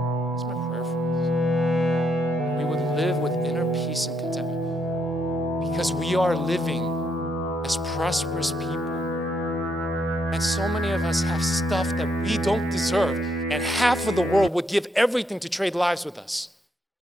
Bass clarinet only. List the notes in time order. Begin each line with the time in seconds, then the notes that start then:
Already playing: E3
0.55 E3
2.40 D3
3.31 E3
4.25 E3
5.51 E3
5.59 D3
6.02 E3
7.02 F3
7.11 E3
7.21 D3
7.31 E3
7.85 D3
8.31 D3
8.74 E3
9.64 E3